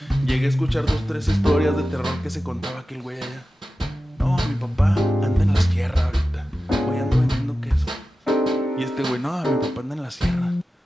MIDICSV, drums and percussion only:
0, 0, Header, 1, 2, 480
1, 0, Start_track
1, 0, Tempo, 583658
1, 1197, Time_signature, 4, 2, 24, 8
1, 8731, End_track
2, 0, Start_track
2, 0, Title_t, "Drums"
2, 86, Note_on_c, 9, 38, 34
2, 169, Note_off_c, 9, 38, 0
2, 232, Note_on_c, 9, 25, 40
2, 232, Note_on_c, 9, 38, 44
2, 314, Note_off_c, 9, 38, 0
2, 714, Note_on_c, 9, 38, 63
2, 796, Note_off_c, 9, 38, 0
2, 1051, Note_on_c, 9, 38, 42
2, 1133, Note_off_c, 9, 38, 0
2, 1195, Note_off_c, 9, 25, 0
2, 1195, Note_on_c, 9, 25, 51
2, 1195, Note_on_c, 9, 38, 41
2, 1277, Note_off_c, 9, 38, 0
2, 1677, Note_on_c, 9, 38, 64
2, 1759, Note_off_c, 9, 38, 0
2, 2158, Note_off_c, 9, 25, 0
2, 2158, Note_on_c, 9, 25, 54
2, 2158, Note_on_c, 9, 38, 44
2, 2240, Note_off_c, 9, 38, 0
2, 2642, Note_on_c, 9, 38, 54
2, 2724, Note_off_c, 9, 38, 0
2, 2973, Note_on_c, 9, 38, 37
2, 3055, Note_off_c, 9, 38, 0
2, 3124, Note_off_c, 9, 25, 0
2, 3124, Note_on_c, 9, 25, 44
2, 3124, Note_on_c, 9, 38, 44
2, 3207, Note_off_c, 9, 38, 0
2, 3598, Note_on_c, 9, 38, 62
2, 3680, Note_off_c, 9, 38, 0
2, 4081, Note_off_c, 9, 25, 0
2, 4081, Note_on_c, 9, 25, 43
2, 4081, Note_on_c, 9, 38, 41
2, 4164, Note_off_c, 9, 38, 0
2, 4562, Note_on_c, 9, 38, 60
2, 4644, Note_off_c, 9, 38, 0
2, 4896, Note_on_c, 9, 38, 45
2, 4979, Note_off_c, 9, 38, 0
2, 5042, Note_off_c, 9, 25, 0
2, 5042, Note_on_c, 9, 25, 43
2, 5042, Note_on_c, 9, 38, 43
2, 5124, Note_off_c, 9, 38, 0
2, 5521, Note_on_c, 9, 38, 56
2, 5603, Note_off_c, 9, 38, 0
2, 5848, Note_on_c, 9, 38, 34
2, 5930, Note_off_c, 9, 38, 0
2, 5995, Note_off_c, 9, 25, 0
2, 5995, Note_on_c, 9, 25, 43
2, 5995, Note_on_c, 9, 38, 45
2, 6077, Note_off_c, 9, 38, 0
2, 6473, Note_on_c, 9, 38, 61
2, 6555, Note_off_c, 9, 38, 0
2, 6805, Note_on_c, 9, 38, 41
2, 6887, Note_off_c, 9, 38, 0
2, 6956, Note_off_c, 9, 25, 0
2, 6956, Note_on_c, 9, 25, 57
2, 6956, Note_on_c, 9, 38, 46
2, 7039, Note_off_c, 9, 38, 0
2, 7433, Note_on_c, 9, 38, 67
2, 7515, Note_off_c, 9, 38, 0
2, 7765, Note_on_c, 9, 38, 38
2, 7847, Note_off_c, 9, 38, 0
2, 7912, Note_off_c, 9, 25, 0
2, 7912, Note_on_c, 9, 25, 41
2, 7912, Note_on_c, 9, 38, 44
2, 7994, Note_off_c, 9, 38, 0
2, 8393, Note_on_c, 9, 38, 67
2, 8475, Note_off_c, 9, 38, 0
2, 8731, Note_off_c, 9, 25, 0
2, 8731, End_track
0, 0, End_of_file